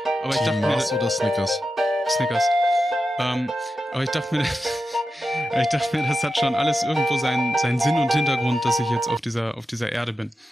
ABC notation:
X:1
M:4/4
L:1/16
Q:1/4=104
K:Gm
V:1 name="Pan flute"
z2 e2 d2 c2 d2 c2 d2 e2 | f6 z8 z2 | z2 b2 g2 f2 f g3 f f3 | g2 g4 f2 g3 b3 z2 |]
V:2 name="Charango"
[GBegb]2 [Begb] [Beb] [GBegb]2 [Begb] [Beb] [GBegb]2 [Begb] [Beb] [GBegb]2 [Begb] [Beb] | [Acf]2 [Acf] [cf] [Acf]2 [Acf] [cf] [Acf]2 [Acf] [cf] [Acf]2 [Acf] [cf] | [Bdf]2 [Bdf] [df] [Bdf]2 [Bdf] [df] [Bdf]2 [Bdf] [df] [Bdf]2 [Bdf] [df] | [GBdgb]2 [Bdgb] [Bdb] [GBdgb]2 [Bdgb] [Bdb] [GBdgb]2 [Bdgb] [Bdb] [GBdgb]2 [Bdgb] [Bdb] |]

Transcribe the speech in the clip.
Aber Team ich dachte Mars mir, oder Snickers? Snickers. Ähm, aber ich dachte mir, ich dachte mir, das hat schon alles irgendwo seinen, seinen Sinn und Hintergrund, dass ich jetzt auf dieser, auf dieser Erde bin.